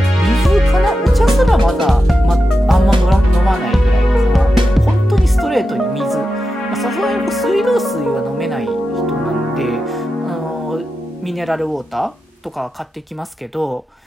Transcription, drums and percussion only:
0.04 closed hi-hat
0.25 closed hi-hat
0.45 kick, closed hi-hat
0.66 closed hi-hat
0.86 closed hi-hat
1.07 kick, closed hi-hat
1.27 snare, closed hi-hat
1.48 kick, closed hi-hat
1.59 cross-stick
1.68 closed hi-hat
1.80 cross-stick
1.89 kick, closed hi-hat
1.94 closed hi-hat
1.99 closed hi-hat
2.05 closed hi-hat
2.10 kick, closed hi-hat
2.30 closed hi-hat
2.51 closed hi-hat
2.71 kick, closed hi-hat
2.92 snare, closed hi-hat
3.12 kick, closed hi-hat
3.33 closed hi-hat
3.54 closed hi-hat
3.74 kick
4.35 kick
4.57 snare
4.76 kick
5.18 kick

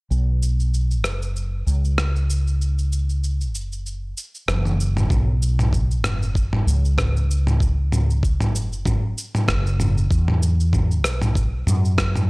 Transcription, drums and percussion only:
0.11 cabasa
0.43 cabasa
0.60 cabasa
0.74 cabasa
0.91 cabasa
1.04 cross-stick, cabasa
1.22 cabasa
1.36 cabasa
1.67 cabasa
1.85 cabasa
1.98 cross-stick, cabasa
2.16 cabasa
2.30 cabasa
2.47 cabasa
2.61 cabasa
2.79 cabasa
2.92 cabasa
3.10 cabasa
3.24 cabasa
3.41 cabasa
3.55 cabasa
3.72 cabasa
3.86 cabasa
4.17 cabasa
4.35 cabasa
4.48 cross-stick, high tom, cabasa
4.65 high tom, cabasa
4.80 cabasa
4.97 mid tom, cabasa
5.10 kick, mid tom, cabasa
5.42 cabasa
5.59 mid tom, cabasa
5.73 kick, cabasa
5.91 cabasa
6.04 cross-stick, mid tom, cabasa
6.22 cabasa
6.35 kick, cabasa
6.53 mid tom
6.68 cabasa
6.85 cabasa
6.98 kick, cross-stick, mid tom, cabasa
7.17 cabasa
7.31 cabasa
7.47 mid tom, cabasa
7.60 kick, cabasa
7.92 mid tom, cabasa
8.10 cabasa
8.23 kick, cabasa
8.41 mid tom, cabasa
8.55 cabasa
8.73 cabasa
8.85 kick, mid tom, cabasa
9.18 cabasa
9.35 mid tom, cabasa
9.48 kick, cross-stick, cabasa
9.67 cabasa
9.80 mid tom, cabasa
9.98 cabasa
10.11 kick, cabasa
10.28 mid tom
10.43 cabasa
10.60 cabasa
10.73 kick, mid tom, cabasa
10.91 cabasa
11.04 cross-stick, cabasa
11.22 mid tom, cabasa
11.35 kick, cabasa
11.67 mid tom, cabasa
11.85 cabasa
11.98 kick, cross-stick, cabasa
12.16 mid tom, cabasa

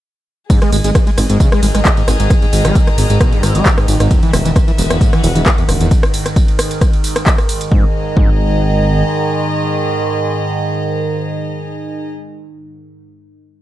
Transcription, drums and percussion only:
0.50 kick, closed hi-hat, ride, tambourine
0.62 cross-stick, ride, tambourine
0.72 open hi-hat, ride, tambourine
0.84 closed hi-hat, ride, tambourine
0.95 kick, cross-stick, closed hi-hat, ride, tambourine
1.07 ride, tambourine
1.18 cross-stick, open hi-hat, ride, tambourine
1.30 closed hi-hat, ride, tambourine
1.40 kick, closed hi-hat, ride, tambourine
1.52 cross-stick, ride, tambourine
1.63 open hi-hat, ride, tambourine
1.75 cross-stick, closed hi-hat, ride, tambourine
1.85 kick, clap, closed hi-hat, ride, tambourine
1.97 ride, tambourine
2.08 cross-stick, open hi-hat, ride, tambourine
2.20 closed hi-hat, ride, tambourine
2.30 kick, cross-stick, closed hi-hat, ride, tambourine
2.42 ride, tambourine
2.53 open hi-hat, ride, tambourine
2.65 cross-stick, closed hi-hat, ride, tambourine
2.75 kick, closed hi-hat, ride, tambourine
2.87 cross-stick, ride, tambourine
2.98 open hi-hat, ride, tambourine
3.10 closed hi-hat, ride, tambourine
3.21 kick, cross-stick, closed hi-hat, ride, tambourine
3.32 ride, tambourine
3.43 cross-stick, open hi-hat, ride, tambourine
3.55 closed hi-hat, ride, tambourine
3.66 kick, clap, closed hi-hat, ride, tambourine
3.78 cross-stick, ride, tambourine
3.88 open hi-hat, ride, tambourine
4.00 cross-stick, closed hi-hat, ride, tambourine
4.11 kick, closed hi-hat, ride, tambourine
4.23 ride, tambourine
4.33 cross-stick, open hi-hat, ride, tambourine
4.45 closed hi-hat, ride, tambourine
4.56 kick, cross-stick, closed hi-hat, ride, tambourine
4.68 ride, tambourine
4.78 open hi-hat, ride, tambourine
4.90 cross-stick, closed hi-hat, ride, tambourine
5.01 kick, closed hi-hat, ride, tambourine
5.13 cross-stick, ride, tambourine
5.24 open hi-hat, ride, tambourine
5.35 closed hi-hat, ride, tambourine
5.46 kick, cross-stick, clap, closed hi-hat, ride, tambourine
5.58 ride, tambourine
5.69 cross-stick, open hi-hat, ride, tambourine
5.81 closed hi-hat, ride, tambourine
5.91 kick, closed hi-hat, ride, tambourine
6.03 cross-stick, ride, tambourine
6.14 open hi-hat, ride, tambourine
6.26 cross-stick, closed hi-hat, ride, tambourine
6.36 kick, closed hi-hat, ride, tambourine
6.48 ride, tambourine
6.59 cross-stick, open hi-hat, ride, tambourine
6.71 closed hi-hat, ride, tambourine
6.81 kick, cross-stick, closed hi-hat, ride, tambourine
6.93 ride, tambourine
7.04 open hi-hat, ride, tambourine
7.16 cross-stick, closed hi-hat, ride, tambourine
7.26 kick, clap, closed hi-hat, ride, tambourine
7.38 cross-stick, ride, tambourine
7.49 open hi-hat, ride, tambourine
7.61 closed hi-hat, ride, tambourine
7.72 kick
8.17 kick

